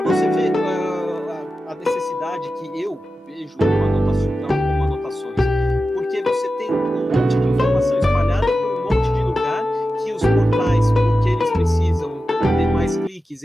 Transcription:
0.05 upright piano E3 G3 A3
0.10 upright piano D4 F#4, hollow-body jazz guitar F#4
0.54 hollow-body jazz guitar A4
1.86 hollow-body jazz guitar B4
3.59 upright bass G1, upright piano E3 A3 B3, hollow-body jazz guitar A4
3.64 upright piano D4 F#4
3.72 upright piano G4
4.49 upright bass D2, hollow-body jazz guitar G4
5.37 upright bass B1, hollow-body jazz guitar G4
6.26 hollow-body jazz guitar B4
6.69 upright piano E3 A3 B3 D4 G4
7.10 upright bass B1, upright piano D3 A3 B3
7.14 upright piano C#3 F#4
7.60 hollow-body jazz guitar C#5
8.02 upright bass F#1, hollow-body jazz guitar D5
8.42 hollow-body jazz guitar A#4
8.47 hollow-body jazz guitar B4
8.90 upright bass B1, hollow-body jazz guitar A4
9.36 hollow-body jazz guitar A4
10.21 upright bass A1, upright piano E3 A3 B3 C#4, hollow-body jazz guitar G4
10.27 upright piano G4
10.32 upright piano D4
10.53 hollow-body jazz guitar B4
10.67 upright bass A1
10.96 hollow-body jazz guitar B4
11.40 hollow-body jazz guitar A4
11.55 upright bass E2
12.29 hollow-body jazz guitar A4
12.40 upright bass E1, upright piano E3 G3 B3
12.44 upright piano D4 F#5, hollow-body jazz guitar G4

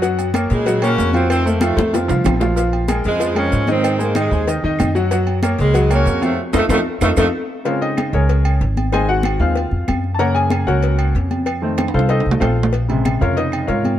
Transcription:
Already playing: upright bass F#2
0.02 grand piano F#3 F#4 F#5, cowbell, high conga, low agogo, maracas
0.19 high conga, low agogo, maracas
0.33 grand piano A#3 A#4 C#5, cowbell, high conga, low agogo, claves, maracas
0.50 upright bass A#2, horn section C#3 G#3, cowbell, high conga, maracas
0.66 grand piano F#3 F#4 F#5, cowbell, high conga, low agogo, maracas
0.82 grand piano A#3 A#4 C#5, horn section A#3 C#4 F#4, high conga, low agogo, claves, maracas
0.97 upright bass F2, cowbell, high conga, low timbale, maracas
1.13 grand piano F3 F4 F5, horn section C4, high conga, low agogo, maracas
1.29 horn section D#3 A3 C4, cowbell, high conga, low agogo, claves, maracas
1.46 grand piano A3 A4 C5, horn section A#3, high conga, maracas
1.61 horn section C3 D#3 A3, grand piano F3 F4 F5, cowbell, high conga, low agogo, claves, maracas
1.76 upright bass F2, grand piano A3 A4 C5, high bongo, maracas
1.93 grand piano F3 F4 F5, cowbell, high bongo, high conga, low agogo, maracas
2.08 upright bass C2, grand piano F3 F4 F5, high conga, high timbale, maracas
2.24 upright bass A#1, cowbell, low bongo, high conga, high timbale, low agogo, claves, maracas
2.40 grand piano F3 F4 F5, low bongo, high conga, low timbale, maracas
2.56 grand piano F3 F4 F5, cowbell, high conga, low agogo, maracas
2.73 high conga, low agogo
2.88 grand piano G#3 G#4 A#4, cowbell, high conga, low agogo, claves, maracas
3.04 upright bass F2, horn section C#3 F3 G#3, cowbell, high conga, maracas
3.19 grand piano F3 F4 F5, cowbell, high conga, low agogo, maracas
3.35 horn section F3 G#3 C#4, grand piano G#3 G#4 A#4, high conga, low agogo, claves
3.51 upright bass G#2, cowbell, high conga, maracas
3.67 grand piano D#3 D#4 D#5, horn section C4, high conga, low agogo, maracas
3.71 horn section D#3 G#3
3.83 cowbell, high conga, low agogo, claves, maracas
3.99 grand piano G#3 G#4 C5, high conga, maracas
4.03 horn section A#3
4.15 horn section C3 D#3 G#3, grand piano D#3 D#4 D#5, cowbell, high conga, low agogo, claves, maracas
4.31 upright bass D#2, grand piano G#3 G#4 C5, maracas
4.47 grand piano D#3 D#4 D#5, cowbell, high conga, low agogo, maracas
4.63 upright bass F2, grand piano D#3 D#4 D#5, high conga
4.79 upright bass F#2, cowbell, high conga, low timbale, low agogo, claves, maracas
4.95 grand piano F#3 F#4 F#5, high conga, maracas
5.11 grand piano F#3 F#4 F#5, cowbell, high conga, low agogo, maracas
5.27 high conga, low agogo
5.43 grand piano A#3 A#4 C#5, cowbell, high conga, low agogo, claves, maracas
5.58 upright bass C#2, horn section C#3 G#3, cowbell, high conga, maracas
5.74 grand piano F#3 F#4 F#5, cowbell, high conga, low agogo, maracas
5.90 grand piano A#3 A#4 C#5, horn section A#3 C#4 F#4, high conga, low agogo, claves, maracas
6.06 upright bass F2, cowbell, high conga, maracas
6.22 horn section C3 D#3 A3, grand piano F3 F4 F5, high conga, low agogo, maracas
6.53 upright bass F2, horn section D#3 F3 A3, grand piano D#4 F4 A4, cowbell, high conga, high timbale, claves, maracas
6.69 upright bass F2, horn section D#3 F3 A3, grand piano D#4 F4 A4, cowbell, high conga, high timbale, claves, maracas
7.01 upright bass F2, horn section D#3 F3 A3, grand piano D#4 F4 A4, cowbell, high conga, high timbale, claves, maracas
7.17 upright bass F2, horn section D#3 F3 A3, grand piano D#4 F4 A4, cowbell, high conga, high timbale, claves, maracas
7.65 grand piano C#3 G#3 C4 F4 A#4 C#5 F5, cowbell, high conga, low agogo
7.81 grand piano D#4 D#5, high conga, low agogo
7.97 cowbell, high conga, low agogo, claves
8.13 upright bass C#2, grand piano C#4 G#4 A#4 C#5, cowbell, high conga
8.29 cowbell, high conga, low agogo
8.45 high conga, low agogo, claves
8.61 upright bass G#1, cowbell, high conga
8.77 high conga, low agogo
8.92 grand piano D#3 G#3 C4 G#4 C5 D#5 G#5, cowbell, high conga, low agogo, claves
9.09 grand piano F#4 F#5, high conga
9.23 cowbell, high conga, low agogo, claves
9.39 upright bass D#2, grand piano D#3 G#3 C4 F4 F5
9.56 cowbell, high conga, low agogo
9.71 upright bass F2, high conga
9.88 upright bass F#2, cowbell, high conga, low agogo, claves
10.04 high conga
10.14 grand piano A5
10.19 grand piano C#3 A#3 C#4 A#4 C#5 F#5 A#5, cowbell, high conga, low agogo
10.35 grand piano G#4 G#5, high conga, low agogo
10.50 cowbell, high conga, low agogo, claves
10.67 upright bass C#2, grand piano F#4 A#4 C#5 F#5, cowbell, high conga
10.83 cowbell, high conga, low agogo
10.99 high conga, low agogo, claves
11.15 upright bass F2, cowbell, high conga
11.31 high conga, low agogo
11.46 cowbell, high conga, low agogo, claves
11.62 grand piano D#3 A3 C4, high conga
11.78 cowbell, high conga, high timbale, low agogo, claves
11.88 high timbale
11.94 upright bass C2, grand piano F4 A4 C5 F5
11.99 high timbale
12.09 grand piano D#4 A4 C5 D#5, cowbell, high conga, low agogo
12.20 high timbale
12.26 upright bass C2, high conga
12.31 low timbale
12.40 upright bass A#1, grand piano F4 A4 C5 F5, cowbell, high conga, low timbale, low agogo, claves
12.58 high conga
12.63 low timbale
12.73 cowbell, high conga, low agogo
12.88 grand piano C3 C#3 G#3, high conga, low agogo
13.05 cowbell, high conga, low agogo, claves
13.21 upright bass F2, grand piano F4 A#4 C#5 F5, cowbell, high conga
13.37 grand piano D#4 D#5, cowbell, high conga, low agogo
13.52 high conga, low agogo, claves
13.67 upright bass G#2, grand piano F4 A#4 C#5 F5, cowbell, high conga
13.84 high conga, low agogo

